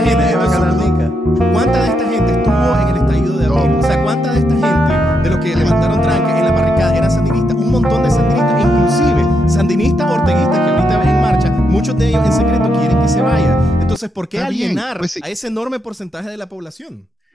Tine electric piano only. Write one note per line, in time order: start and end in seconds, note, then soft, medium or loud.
0.00 0.05 F3 medium
0.00 0.05 A#3 medium
0.00 0.12 D4 medium
0.00 0.06 A4 medium
0.05 0.43 F3 medium
0.05 0.44 A#3 medium
0.05 0.12 C#4 medium
0.05 0.44 A4 medium
0.12 0.47 D4 medium
0.58 1.13 A#3 medium
0.58 1.13 D#4 medium
0.58 1.12 F4 medium
0.58 1.13 F#4 medium
1.26 1.64 A#3 medium
1.26 1.64 D#4 medium
1.26 1.64 F4 medium
1.26 1.65 F#4 medium
1.79 2.27 A#3 medium
1.79 2.27 D#4 medium
1.79 2.27 F4 medium
1.79 2.28 F#4 medium
2.46 2.85 E3 medium
2.46 2.85 B3 medium
2.46 2.85 C#4 medium
2.46 2.85 G#4 medium
3.00 3.48 D#3 medium
3.00 3.48 A#3 medium
3.00 3.48 C4 medium
3.00 3.07 F#4 medium
3.07 3.51 G4 medium
3.67 4.15 D#3 medium
3.67 4.15 A#3 medium
3.67 4.15 C4 medium
3.67 4.16 G4 medium
4.34 4.72 D#3 medium
4.34 4.73 A#3 medium
4.34 4.73 C4 medium
4.34 4.73 G4 loud
4.88 5.41 D#3 medium
4.88 5.42 A3 medium
4.88 5.42 C4 medium
4.88 5.42 F4 medium
5.54 5.93 D#3 medium
5.54 5.93 A3 medium
5.54 5.93 C4 medium
5.54 5.93 F4 medium
6.08 6.56 D#3 medium
6.08 6.56 A3 medium
6.08 6.56 C4 medium
6.08 6.56 F4 medium
6.76 7.14 D#3 medium
6.76 6.82 G3 soft
6.76 7.14 C4 medium
6.76 7.14 F4 medium
6.83 7.17 A3 medium
7.29 7.77 D3 medium
7.29 7.77 A3 medium
7.29 7.77 A#3 medium
7.29 7.77 F4 medium
7.96 8.03 C#3 medium
7.96 8.44 A3 medium
7.96 8.44 A#3 medium
7.96 8.44 F4 medium
8.03 8.47 D3 medium
8.63 9.01 D3 medium
8.63 9.02 A3 medium
8.63 9.02 A#3 medium
8.63 9.02 F4 medium
9.16 9.70 D#3 medium
9.16 9.70 F#3 medium
9.16 9.70 A#3 medium
9.16 9.70 F4 medium
9.83 10.22 D#3 medium
9.83 10.22 F#3 medium
9.83 10.22 A#3 medium
9.83 10.22 F4 medium
10.36 10.84 D#3 medium
10.36 10.85 F#3 medium
10.36 10.85 A#3 medium
10.36 10.85 F4 medium
11.04 11.42 C#3 medium
11.04 11.42 G#3 medium
11.04 11.42 B3 medium
11.04 11.11 D#4 medium
11.11 11.46 E4 medium
11.57 12.05 C3 medium
11.57 12.05 G3 medium
11.57 12.06 A#3 medium
11.57 12.06 D#4 medium
12.24 12.72 C3 medium
12.24 12.72 G3 medium
12.24 12.72 A#3 medium
12.24 12.31 D4 medium
12.32 12.76 D#4 medium
12.91 13.29 C3 medium
12.91 13.29 G3 medium
12.91 13.30 A#3 medium
12.91 13.30 D#4 medium
13.44 13.96 C3 medium
13.44 13.96 F3 medium
13.44 13.96 A3 medium
13.44 13.52 D4 medium
13.52 13.96 D#4 medium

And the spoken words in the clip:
gente, ¿cuánta de esta gente estuvo en el estallido de abril? O sea, ¿cuánta de esta gente, de los que levantaron tranque en la barricada, eran sandinistas? Un montón de sandinistas, inclusive sandinistas orteguistas que ahorita en marcha, muchos de ellos en secreto quieren que se vaya. Entonces, ¿por qué alienar pues a ese enorme porcentaje de la población?